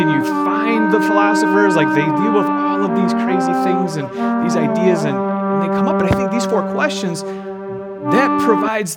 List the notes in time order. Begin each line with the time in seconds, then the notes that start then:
Already playing: G3 D#4
0.23 D#4
0.32 D4
0.75 D#4
2.04 D4
2.87 A#3
3.29 C4
4.14 A#3
4.55 A3
4.96 G3
5.02 A3
5.10 G3
8.00 G3 D4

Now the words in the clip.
and you find the philosophers, like they deal with all of these crazy things and these ideas, and, and they come up. But I think these four questions, that provides